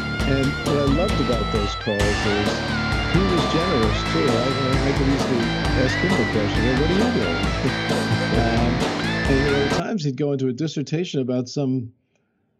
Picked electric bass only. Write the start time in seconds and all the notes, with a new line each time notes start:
Already playing: D2
0.20 D1
0.42 D1
0.65 D1
0.88 A#1
1.10 A1
1.32 A1
2.01 D1
2.24 D1
2.46 D1
2.69 D1
2.92 D1
3.38 C2
3.61 D1
3.83 A1
4.06 A1
4.29 A1
4.51 A1
4.74 A1
5.20 G2
5.43 A1
5.65 G1
5.88 G1
6.11 G1
6.33 G1
6.55 G1
7.00 F2
7.22 G1
7.44 A1
7.66 A1
7.89 A1
8.11 A1
8.34 A1
8.79 G2
9.02 A1
9.25 D1
9.48 D1
9.70 D1